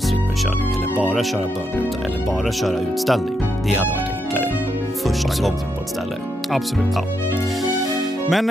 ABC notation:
X:1
M:3/4
L:1/16
Q:"Swing" 1/4=107
K:Db
V:1 name="Violin section"
b2 d'2 c'2 b b g2 e2- | e2 f g6 z3 | g2 a2 g2 f2 e B2 c | d8- d2 B2 |
[K:F#] c2 c d e2 f2 d2 c2 |]
V:2 name="Harp"
G,2 B,2 D2 G2 g2 b2 | G,2 B,2 C2 E2 G2 B2 | G,2 A,2 D2 E2 G2 A2 | F,2 A,2 B,2 D2 F2 A2 |
[K:F#] F,2 z2 C2 F2 f2 a2 |]
V:3 name="Nylon-string guitar"
[G,,D,G,B,DG]4 [G,B,DG]2 [G,B,DG]2 [G,B,DG]4 | [C,G,B,EG]4 [G,B,EG]2 [B,EG]2 [G,B,EG]2 [B,EG]2 | [A,,D,G,DEA]4 [G,DEA]2 [G,DEA]2 [G,CEA]2 [G,CEA]2 | [D,F,B,FA]4 [F,B,FA]2 [B,FA]2 [F,B,FA]2 [B,FA]2 |
[K:F#] [F,,C,F,A,CF]4 [F,A,CF]2 [F,A,CF]2 [F,A,CF]4 |]
V:4 name="Upright bass" clef=bass
G,,,8 z4 | C,,8 z4 | A,,,8 A,,,4 | D,,8 z4 |
[K:F#] F,,8 z4 |]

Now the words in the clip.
strippelkörning eller bara köra bönruta eller bara köra utställning. Det hade varit enklare. Första Absolut. gången på ett ställe. Absolut. Ja. Men